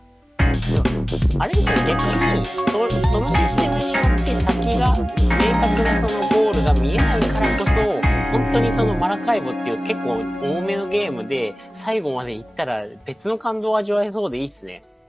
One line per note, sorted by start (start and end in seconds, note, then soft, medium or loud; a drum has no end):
0.39 1.06 D#1 loud
0.39 0.50 C#4 medium
0.39 0.50 D#4 medium
0.39 0.50 F4 medium
0.39 3.81 F#4 medium
0.39 0.50 F#4 medium
0.39 0.50 G#4 medium
0.39 7.68 F5 medium
0.39 kick loud
0.39 closed hi-hat medium
0.39 shaker soft
0.54 open hi-hat medium
0.62 open hi-hat loud
0.62 shaker medium
0.76 3.81 C#5 medium
0.76 kick medium
0.76 closed hi-hat medium
0.76 shaker soft
0.85 snare loud
0.85 shaker soft
1.06 1.20 D#1 medium
1.06 4.49 F5 medium
1.06 open hi-hat loud
1.06 shaker medium
1.22 1.30 D#1 loud
1.22 kick loud
1.22 closed hi-hat medium
1.22 shaker soft
1.31 1.43 F#1 loud
1.31 closed hi-hat medium
1.31 shaker soft
1.45 closed hi-hat soft
1.53 1.74 D#1 loud
1.53 kick loud
1.53 open hi-hat loud
1.53 shaker medium
1.67 2.19 C#4 medium
1.67 2.20 D#4 medium
1.67 2.19 F4 medium
1.67 2.20 F#4 medium
1.67 2.19 G#4 medium
1.67 shaker soft
1.76 2.43 D#1 medium
1.76 1.85 D#6 medium
1.76 snare loud
1.76 closed hi-hat medium
1.76 shaker soft
1.90 1.96 D#6 medium
1.90 closed hi-hat soft
1.95 7.67 G#5 medium
1.99 2.16 C#6 medium
1.99 open hi-hat loud
1.99 shaker medium
2.13 cross-stick medium
2.13 shaker soft
2.21 2.32 C#4 medium
2.21 2.32 D#4 medium
2.21 2.32 F4 medium
2.21 2.32 F#4 medium
2.21 2.32 G#4 medium
2.21 closed hi-hat medium
2.21 shaker soft
2.44 open hi-hat loud
2.44 shaker medium
2.58 2.64 C#6 medium
2.58 closed hi-hat medium
2.58 shaker soft
2.67 2.76 C#6 medium
2.67 snare loud
2.67 shaker soft
2.90 3.02 D#1 medium
2.90 open hi-hat loud
2.90 shaker medium
3.04 3.28 D#1 loud
3.04 3.17 A#5 medium
3.04 kick loud
3.04 closed hi-hat medium
3.04 shaker soft
3.13 closed hi-hat medium
3.13 shaker soft
3.26 3.46 A#1 loud
3.26 closed hi-hat soft
3.35 3.46 C#4 medium
3.35 3.46 D#4 medium
3.35 3.46 F4 medium
3.35 3.46 F#4 medium
3.35 3.46 G#4 medium
3.35 3.52 G#5 medium
3.35 kick loud
3.35 open hi-hat loud
3.35 shaker medium
3.49 3.79 D#1 medium
3.49 shaker soft
3.58 3.67 G#5 medium
3.58 snare loud
3.58 closed hi-hat medium
3.58 shaker soft
3.72 3.78 G#5 medium
3.72 closed hi-hat medium
3.81 7.67 C#4 medium
3.81 open hi-hat loud
3.81 shaker medium
3.94 4.01 G#3 medium
3.94 4.01 A#3 medium
3.94 4.01 C4 medium
3.94 4.01 C#4 medium
3.94 4.01 D#4 loud
3.94 7.67 D#5 medium
3.94 cross-stick medium
3.94 shaker soft
4.03 4.70 A#1 loud
4.03 4.14 G#3 medium
4.03 4.14 A#3 medium
4.03 4.14 C4 medium
4.03 4.14 C#4 medium
4.03 4.14 D#4 medium
4.03 kick loud
4.03 closed hi-hat medium
4.03 shaker soft
4.18 open hi-hat medium
4.26 open hi-hat loud
4.26 shaker medium
4.40 7.67 C5 loud
4.40 kick medium
4.40 closed hi-hat medium
4.40 shaker soft
4.49 snare loud
4.49 shaker soft
4.72 4.84 A#1 loud
4.72 open hi-hat loud
4.72 shaker medium
4.86 4.93 A#1 loud
4.86 kick loud
4.86 closed hi-hat medium
4.86 shaker soft
4.94 5.07 C#2 medium
4.94 closed hi-hat medium
4.94 shaker soft
5.09 closed hi-hat soft
5.17 5.38 A#1 loud
5.17 kick loud
5.17 open hi-hat loud
5.17 shaker medium
5.30 5.83 G#3 medium
5.30 5.83 A#3 medium
5.30 5.83 C4 medium
5.30 5.83 C#4 medium
5.30 5.83 D#4 medium
5.30 shaker soft
5.40 6.06 A#1 medium
5.40 5.49 A#5 medium
5.40 snare loud
5.40 closed hi-hat medium
5.40 shaker soft
5.54 5.59 A#5 medium
5.54 closed hi-hat soft
5.62 5.79 G#5 medium
5.62 open hi-hat loud
5.62 shaker medium
5.77 cross-stick medium
5.77 shaker soft
5.85 5.96 G#3 medium
5.85 5.96 A#3 medium
5.85 5.96 C4 medium
5.85 5.96 C#4 medium
5.85 5.96 D#4 medium
5.85 closed hi-hat medium
5.85 shaker soft
6.08 open hi-hat loud
6.08 shaker medium
6.22 6.28 G#5 medium
6.22 open hi-hat medium
6.22 shaker soft
6.31 6.40 G#5 medium
6.31 snare loud
6.31 shaker soft
6.53 6.66 A#1 medium
6.53 open hi-hat loud
6.53 shaker medium
6.67 6.92 A#1 loud
6.67 kick loud
6.67 closed hi-hat medium
6.67 shaker soft
6.76 closed hi-hat medium
6.76 shaker soft
6.90 7.56 G#1 loud
6.90 closed hi-hat soft
6.98 7.15 G#3 medium
6.98 7.15 A#3 medium
6.98 7.15 C4 medium
6.98 7.15 C#4 medium
6.98 7.15 D#4 loud
6.98 kick loud
6.98 open hi-hat loud
6.98 shaker medium
7.13 shaker soft
7.22 snare loud
7.22 closed hi-hat medium
7.22 shaker soft
7.36 cross-stick soft
7.36 closed hi-hat medium
7.44 7.55 G#3 medium
7.44 7.55 A#3 medium
7.44 7.55 C4 medium
7.44 7.55 C#4 medium
7.44 7.55 D#4 loud
7.44 open hi-hat loud
7.44 shaker medium
7.59 cross-stick medium
7.59 shaker soft
7.66 7.82 D#1 loud
7.66 11.12 F#3 medium
7.66 7.82 C#4 medium
7.66 7.82 D#4 medium
7.66 7.82 F4 medium
7.66 7.82 F#4 medium
7.66 7.82 G#4 medium
7.66 kick loud
7.75 11.20 C#5 medium
7.83 11.28 F5 medium
7.88 11.33 G#5 medium
8.03 8.99 D#1 loud
8.03 11.49 C#4 medium
8.03 11.49 D#4 medium
8.03 11.49 F4 medium
8.03 11.49 F#4 medium
8.03 11.49 G#4 loud
8.03 kick loud